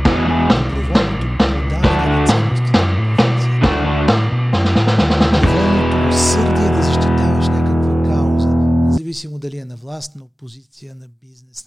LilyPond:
<<
  \new Staff \with { instrumentName = "Overdriven electric guitar" } { \time 4/4 \key e \mixolydian \tempo 4 = 134 <e, b, e gis b gis'>8 <e, b, e gis b gis'>8 r2. | <d a d' fis'>8 <d a d' fis'>8 r2. | <d a d' fis'>8 <d a d' fis'>8 r2. | <e, b, e gis b e'>1~ |
<e, b, e gis b e'>1 | }
  \new Staff \with { instrumentName = "Fingered electric bass" } { \clef bass \time 4/4 \key e \mixolydian e,,4 b,,8 cis,8 gis,,8 b,,8 cis,4 | d,4 a,8 b,8 fis,8 a,8 b,4 | d,4 a,8 b,8 fis,8 a,8 dis,4 | e,,1~ |
e,,1 | }
  \new DrumStaff \with { instrumentName = "Drums" } \drummode { \time 4/4 <cymc bd sn>4 <cymc sn>4 <cymc sn>4 <cymc sn>4 | <cymc bd sn>4 <cymc sn>4 <cymc sn>4 <cymc sn>4 | <cymc bd sn>4 <cymc sn>4 sn16 sn16 sn16 sn16 sn16 sn16 sn16 sn16 | <cymc bd>4 r4 r4 r4 |
r4 r4 r4 r4 | }
>>